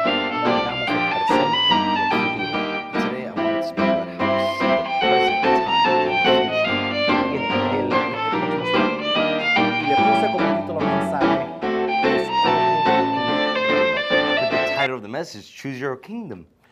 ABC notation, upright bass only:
X:1
M:4/4
L:1/8
Q:"Swing" 1/4=145
K:Gm
V:1 name="Upright bass" clef=bass
G,,,2 C,,2 B,,, z A,,,2 | G,,,2 B,,,2 E,,2 D,,2 | =E,,2 F,,2 G,,2 E,,2 | D,,2 C,,2 B,,,2 A,,,2 |
G,,,2 F,,,2 G,,,2 A,,,2 | B,,,2 D,,2 E,,2 B,,2 | A,,2 G,,2 ^F,,2 =E,,2 | D,,2 C,,2 B,,,2 A,,,2 |
[K:Dm] D,,4 A,,,4 |]